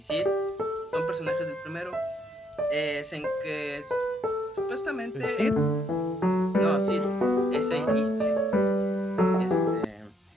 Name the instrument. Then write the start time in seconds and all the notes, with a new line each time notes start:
grand piano
0.10 D5
0.26 G4
0.60 A4
0.93 B4
1.26 C5
1.93 E5
2.59 D5
3.24 C5
3.91 B4
4.24 A4
4.57 G4
5.23 A4
5.40 A3
5.56 D3
5.89 E3
6.22 F#3
6.55 G3 B4
6.88 A4
7.04 G4
7.21 B3 F#4
7.37 G4
7.54 A4
7.71 B4
7.87 A3 C#5
8.20 D5
8.36 C#5
8.53 G3 B4
9.18 F#3 A4
9.34 F#4
9.51 E3 G4
9.67 A4